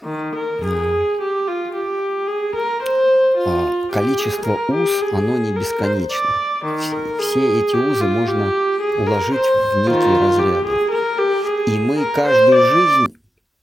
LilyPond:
\new Staff \with { instrumentName = "Viola" } { \time 3/4 \key aes \lydian \tempo 4 = 55 ees16 bes'16 aes'8 g'16 f'16 g'8 aes'16 bes'16 c''8 | f'8 g'16 aes'16 bes'16 g'16 aes'8 bes'16 c''16 d''8 | ees16 bes'16 aes'8 g'16 f'16 g'8 aes'16 bes'16 c''8 | <ees f'>8 g'16 aes'16 bes'16 g'16 aes'8 bes'16 c''16 d''8 | }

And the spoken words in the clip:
А, а, количество уз, оно не бесконечно. Все эти узы можно уложить в некие разряды. И мы каждую жизнь